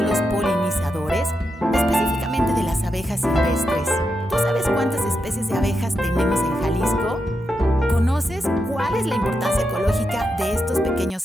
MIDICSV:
0, 0, Header, 1, 3, 480
1, 0, Start_track
1, 0, Tempo, 325733
1, 640, Time_signature, 4, 2, 24, 8
1, 16360, End_track
2, 0, Start_track
2, 0, Title_t, "Grand piano"
2, 0, Program_c, 0, 0
2, 0, Note_on_c, 0, 55, 72
2, 0, Note_on_c, 0, 57, 58
2, 0, Note_on_c, 0, 60, 65
2, 0, Note_on_c, 0, 63, 81
2, 0, Note_on_c, 0, 72, 103
2, 165, Note_on_c, 0, 75, 87
2, 176, Note_off_c, 0, 72, 0
2, 198, Note_on_c, 0, 72, 72
2, 595, Note_off_c, 0, 55, 0
2, 597, Note_off_c, 0, 57, 0
2, 600, Note_off_c, 0, 60, 0
2, 606, Note_off_c, 0, 63, 0
2, 608, Note_off_c, 0, 75, 0
2, 626, Note_off_c, 0, 72, 0
2, 642, Note_on_c, 0, 74, 98
2, 672, Note_on_c, 0, 71, 81
2, 1555, Note_off_c, 0, 71, 0
2, 1615, Note_on_c, 0, 76, 89
2, 1628, Note_off_c, 0, 74, 0
2, 1638, Note_on_c, 0, 71, 66
2, 2373, Note_on_c, 0, 53, 64
2, 2384, Note_on_c, 0, 57, 64
2, 2386, Note_on_c, 0, 60, 68
2, 2395, Note_on_c, 0, 64, 68
2, 2506, Note_off_c, 0, 76, 0
2, 2517, Note_off_c, 0, 71, 0
2, 2558, Note_on_c, 0, 77, 101
2, 2580, Note_on_c, 0, 74, 82
2, 2844, Note_off_c, 0, 74, 0
2, 2849, Note_on_c, 0, 81, 117
2, 2850, Note_off_c, 0, 77, 0
2, 2872, Note_on_c, 0, 77, 77
2, 2999, Note_off_c, 0, 53, 0
2, 3005, Note_off_c, 0, 57, 0
2, 3005, Note_off_c, 0, 60, 0
2, 3010, Note_off_c, 0, 64, 0
2, 3508, Note_on_c, 0, 53, 66
2, 3514, Note_on_c, 0, 57, 58
2, 3516, Note_on_c, 0, 59, 55
2, 3525, Note_on_c, 0, 64, 69
2, 3777, Note_off_c, 0, 53, 0
2, 3781, Note_off_c, 0, 57, 0
2, 3782, Note_off_c, 0, 59, 0
2, 3786, Note_off_c, 0, 64, 0
2, 4230, Note_off_c, 0, 81, 0
2, 4241, Note_off_c, 0, 77, 0
2, 4759, Note_on_c, 0, 55, 66
2, 4759, Note_on_c, 0, 59, 67
2, 4772, Note_on_c, 0, 62, 66
2, 4777, Note_on_c, 0, 64, 82
2, 4945, Note_on_c, 0, 76, 104
2, 4974, Note_on_c, 0, 72, 82
2, 5391, Note_off_c, 0, 55, 0
2, 5391, Note_off_c, 0, 59, 0
2, 5397, Note_off_c, 0, 62, 0
2, 5400, Note_off_c, 0, 64, 0
2, 5410, Note_off_c, 0, 72, 0
2, 5420, Note_on_c, 0, 74, 102
2, 5443, Note_off_c, 0, 76, 0
2, 5474, Note_on_c, 0, 71, 77
2, 5494, Note_off_c, 0, 74, 0
2, 5547, Note_off_c, 0, 71, 0
2, 5705, Note_on_c, 0, 72, 92
2, 5754, Note_on_c, 0, 69, 76
2, 6162, Note_off_c, 0, 72, 0
2, 6189, Note_off_c, 0, 69, 0
2, 6371, Note_on_c, 0, 74, 100
2, 6426, Note_on_c, 0, 70, 77
2, 6826, Note_off_c, 0, 70, 0
2, 6848, Note_on_c, 0, 70, 82
2, 6865, Note_on_c, 0, 56, 72
2, 6876, Note_off_c, 0, 74, 0
2, 6876, Note_on_c, 0, 60, 61
2, 6880, Note_on_c, 0, 62, 61
2, 6891, Note_on_c, 0, 67, 77
2, 7135, Note_off_c, 0, 56, 0
2, 7140, Note_off_c, 0, 60, 0
2, 7142, Note_off_c, 0, 62, 0
2, 7148, Note_off_c, 0, 67, 0
2, 7305, Note_off_c, 0, 70, 0
2, 7331, Note_on_c, 0, 71, 71
2, 7383, Note_on_c, 0, 67, 64
2, 8063, Note_off_c, 0, 71, 0
2, 8090, Note_off_c, 0, 67, 0
2, 8110, Note_on_c, 0, 48, 63
2, 8118, Note_on_c, 0, 55, 54
2, 8123, Note_on_c, 0, 59, 54
2, 8130, Note_on_c, 0, 67, 72
2, 8136, Note_on_c, 0, 62, 60
2, 8284, Note_off_c, 0, 48, 0
2, 8288, Note_off_c, 0, 55, 0
2, 8291, Note_off_c, 0, 59, 0
2, 8294, Note_off_c, 0, 67, 0
2, 8297, Note_off_c, 0, 62, 0
2, 8818, Note_on_c, 0, 72, 87
2, 9069, Note_on_c, 0, 55, 62
2, 9074, Note_on_c, 0, 59, 60
2, 9077, Note_on_c, 0, 62, 60
2, 9088, Note_on_c, 0, 64, 71
2, 9093, Note_off_c, 0, 72, 0
2, 9118, Note_on_c, 0, 70, 79
2, 9282, Note_off_c, 0, 70, 0
2, 9307, Note_on_c, 0, 71, 82
2, 9578, Note_off_c, 0, 71, 0
2, 9582, Note_off_c, 0, 62, 0
2, 9604, Note_on_c, 0, 62, 72
2, 9706, Note_off_c, 0, 55, 0
2, 9709, Note_off_c, 0, 59, 0
2, 9716, Note_off_c, 0, 64, 0
2, 9722, Note_on_c, 0, 66, 56
2, 9757, Note_off_c, 0, 66, 0
2, 9765, Note_off_c, 0, 62, 0
2, 9786, Note_on_c, 0, 67, 72
2, 10023, Note_on_c, 0, 58, 50
2, 10026, Note_on_c, 0, 57, 62
2, 10034, Note_on_c, 0, 62, 56
2, 10043, Note_on_c, 0, 65, 64
2, 10058, Note_off_c, 0, 67, 0
2, 10067, Note_on_c, 0, 71, 88
2, 10202, Note_off_c, 0, 58, 0
2, 10203, Note_off_c, 0, 57, 0
2, 10207, Note_off_c, 0, 62, 0
2, 10212, Note_off_c, 0, 65, 0
2, 10237, Note_off_c, 0, 71, 0
2, 10283, Note_on_c, 0, 70, 74
2, 10983, Note_off_c, 0, 70, 0
2, 11035, Note_on_c, 0, 69, 78
2, 11179, Note_on_c, 0, 55, 48
2, 11191, Note_on_c, 0, 58, 42
2, 11193, Note_on_c, 0, 62, 50
2, 11202, Note_off_c, 0, 69, 0
2, 11203, Note_on_c, 0, 64, 55
2, 11241, Note_on_c, 0, 67, 69
2, 11454, Note_off_c, 0, 55, 0
2, 11459, Note_off_c, 0, 58, 0
2, 11461, Note_off_c, 0, 62, 0
2, 11466, Note_off_c, 0, 64, 0
2, 11506, Note_off_c, 0, 67, 0
2, 11515, Note_on_c, 0, 70, 90
2, 11618, Note_off_c, 0, 70, 0
2, 12435, Note_on_c, 0, 55, 71
2, 12447, Note_on_c, 0, 57, 64
2, 12453, Note_on_c, 0, 60, 62
2, 12457, Note_on_c, 0, 64, 72
2, 12609, Note_off_c, 0, 55, 0
2, 12615, Note_off_c, 0, 57, 0
2, 12618, Note_off_c, 0, 60, 0
2, 12620, Note_off_c, 0, 64, 0
2, 12960, Note_on_c, 0, 71, 85
2, 13125, Note_off_c, 0, 71, 0
2, 13156, Note_on_c, 0, 69, 67
2, 13425, Note_off_c, 0, 69, 0
2, 13429, Note_on_c, 0, 71, 86
2, 13581, Note_on_c, 0, 55, 52
2, 13583, Note_on_c, 0, 57, 48
2, 13592, Note_on_c, 0, 72, 53
2, 13600, Note_off_c, 0, 71, 0
2, 13601, Note_on_c, 0, 67, 69
2, 13618, Note_off_c, 0, 72, 0
2, 13640, Note_on_c, 0, 72, 75
2, 13907, Note_off_c, 0, 72, 0
2, 13926, Note_on_c, 0, 74, 99
2, 14070, Note_off_c, 0, 55, 0
2, 14071, Note_off_c, 0, 57, 0
2, 14080, Note_off_c, 0, 67, 0
2, 14089, Note_off_c, 0, 74, 0
2, 14110, Note_on_c, 0, 73, 80
2, 14375, Note_on_c, 0, 74, 86
2, 14383, Note_off_c, 0, 73, 0
2, 14554, Note_off_c, 0, 74, 0
2, 14575, Note_on_c, 0, 75, 77
2, 14855, Note_off_c, 0, 75, 0
2, 14871, Note_on_c, 0, 77, 83
2, 15042, Note_off_c, 0, 77, 0
2, 15050, Note_on_c, 0, 79, 83
2, 15333, Note_off_c, 0, 79, 0
2, 15343, Note_on_c, 0, 75, 80
2, 15518, Note_off_c, 0, 75, 0
2, 15554, Note_on_c, 0, 70, 66
2, 15806, Note_on_c, 0, 55, 51
2, 15813, Note_on_c, 0, 58, 51
2, 15819, Note_on_c, 0, 60, 44
2, 15826, Note_off_c, 0, 70, 0
2, 15832, Note_on_c, 0, 63, 59
2, 15854, Note_on_c, 0, 67, 76
2, 16015, Note_off_c, 0, 67, 0
2, 16035, Note_on_c, 0, 65, 78
2, 16203, Note_off_c, 0, 65, 0
2, 16360, Note_off_c, 0, 55, 0
2, 16360, Note_off_c, 0, 58, 0
2, 16360, Note_off_c, 0, 60, 0
2, 16360, Note_off_c, 0, 63, 0
2, 16360, End_track
3, 0, Start_track
3, 0, Title_t, "Upright bass"
3, 0, Program_c, 1, 32
3, 147, Note_on_c, 1, 45, 85
3, 618, Note_off_c, 1, 45, 0
3, 626, Note_on_c, 1, 43, 79
3, 1097, Note_off_c, 1, 43, 0
3, 1111, Note_on_c, 1, 41, 86
3, 1579, Note_off_c, 1, 41, 0
3, 1589, Note_on_c, 1, 40, 82
3, 2058, Note_off_c, 1, 40, 0
3, 2067, Note_on_c, 1, 39, 87
3, 2537, Note_off_c, 1, 39, 0
3, 2555, Note_on_c, 1, 38, 85
3, 3020, Note_off_c, 1, 38, 0
3, 3029, Note_on_c, 1, 36, 82
3, 3497, Note_off_c, 1, 36, 0
3, 3503, Note_on_c, 1, 31, 90
3, 3974, Note_off_c, 1, 31, 0
3, 3992, Note_on_c, 1, 33, 84
3, 4458, Note_off_c, 1, 33, 0
3, 4477, Note_on_c, 1, 36, 88
3, 4941, Note_off_c, 1, 36, 0
3, 4947, Note_on_c, 1, 38, 88
3, 5408, Note_off_c, 1, 38, 0
3, 5417, Note_on_c, 1, 40, 80
3, 5884, Note_off_c, 1, 40, 0
3, 5893, Note_on_c, 1, 43, 84
3, 6368, Note_off_c, 1, 43, 0
3, 6378, Note_on_c, 1, 46, 92
3, 6841, Note_off_c, 1, 46, 0
3, 6850, Note_on_c, 1, 44, 87
3, 7326, Note_off_c, 1, 44, 0
3, 7333, Note_on_c, 1, 43, 82
3, 7493, Note_off_c, 1, 43, 0
3, 7493, Note_on_c, 1, 41, 53
3, 7635, Note_off_c, 1, 41, 0
3, 7644, Note_on_c, 1, 38, 62
3, 7789, Note_off_c, 1, 38, 0
3, 7798, Note_on_c, 1, 45, 80
3, 8272, Note_off_c, 1, 45, 0
3, 8281, Note_on_c, 1, 43, 82
3, 8762, Note_off_c, 1, 43, 0
3, 8775, Note_on_c, 1, 36, 86
3, 9249, Note_off_c, 1, 36, 0
3, 9261, Note_on_c, 1, 35, 79
3, 9733, Note_off_c, 1, 35, 0
3, 9740, Note_on_c, 1, 33, 82
3, 10212, Note_off_c, 1, 33, 0
3, 10224, Note_on_c, 1, 31, 81
3, 10695, Note_off_c, 1, 31, 0
3, 10710, Note_on_c, 1, 34, 84
3, 11178, Note_off_c, 1, 34, 0
3, 11191, Note_on_c, 1, 36, 89
3, 11650, Note_off_c, 1, 36, 0
3, 11658, Note_on_c, 1, 40, 84
3, 12133, Note_off_c, 1, 40, 0
3, 12152, Note_on_c, 1, 41, 79
3, 12613, Note_off_c, 1, 41, 0
3, 12621, Note_on_c, 1, 43, 87
3, 13095, Note_off_c, 1, 43, 0
3, 13108, Note_on_c, 1, 45, 91
3, 13570, Note_off_c, 1, 45, 0
3, 13579, Note_on_c, 1, 47, 87
3, 14054, Note_off_c, 1, 47, 0
3, 14062, Note_on_c, 1, 46, 81
3, 14536, Note_off_c, 1, 46, 0
3, 14544, Note_on_c, 1, 44, 89
3, 15017, Note_off_c, 1, 44, 0
3, 15035, Note_on_c, 1, 39, 82
3, 15504, Note_off_c, 1, 39, 0
3, 15513, Note_on_c, 1, 40, 87
3, 15983, Note_off_c, 1, 40, 0
3, 15991, Note_on_c, 1, 39, 80
3, 16360, Note_off_c, 1, 39, 0
3, 16360, End_track
0, 0, End_of_file